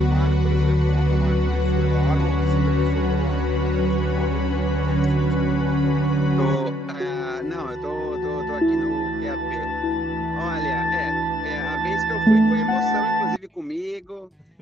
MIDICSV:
0, 0, Header, 1, 5, 480
1, 0, Start_track
1, 0, Key_signature, 2, "major"
1, 0, Tempo, 500000
1, 12825, End_track
2, 0, Start_track
2, 0, Title_t, "Synth texture"
2, 0, Program_c, 0, 99
2, 6327, Note_on_c, 0, 81, 69
2, 12825, Note_off_c, 0, 81, 0
2, 12825, End_track
3, 0, Start_track
3, 0, Title_t, "Synth keys"
3, 0, Program_c, 1, 88
3, 6483, Control_c, 1, 64, 127
3, 6722, Note_on_c, 1, 66, 55
3, 8269, Note_on_c, 1, 64, 55
3, 8430, Note_off_c, 1, 66, 0
3, 10631, Note_off_c, 1, 64, 0
3, 11774, Note_on_c, 1, 57, 69
3, 12175, Note_on_c, 1, 78, 61
3, 12562, Control_c, 1, 64, 0
3, 12719, Control_c, 1, 64, 127
3, 12825, Note_off_c, 1, 57, 0
3, 12825, Note_off_c, 1, 78, 0
3, 12825, End_track
4, 0, Start_track
4, 0, Title_t, "Ambient pad"
4, 0, Program_c, 2, 92
4, 0, Note_on_c, 2, 50, 63
4, 0, Note_on_c, 2, 54, 64
4, 0, Note_on_c, 2, 59, 62
4, 0, Note_on_c, 2, 66, 56
4, 0, Note_on_c, 2, 71, 66
4, 719, Note_on_c, 2, 61, 69
4, 965, Note_off_c, 2, 59, 0
4, 6320, Note_off_c, 2, 61, 0
4, 6321, Note_off_c, 2, 54, 0
4, 6330, Note_off_c, 2, 50, 0
4, 6336, Note_on_c, 2, 52, 77
4, 6883, Note_on_c, 2, 57, 58
4, 7314, Note_on_c, 2, 62, 67
4, 12555, Note_off_c, 2, 57, 0
4, 12825, Note_off_c, 2, 52, 0
4, 12825, Note_off_c, 2, 62, 0
4, 12825, Note_off_c, 2, 66, 0
4, 12825, Note_off_c, 2, 71, 0
4, 12825, End_track
5, 0, Start_track
5, 0, Title_t, "Sub bass"
5, 0, Program_c, 3, 38
5, 0, Note_on_c, 3, 38, 84
5, 6280, Note_off_c, 3, 38, 0
5, 6325, Note_on_c, 3, 38, 81
5, 12513, Note_off_c, 3, 38, 0
5, 12543, Note_on_c, 3, 38, 79
5, 12825, Note_off_c, 3, 38, 0
5, 12825, End_track
0, 0, End_of_file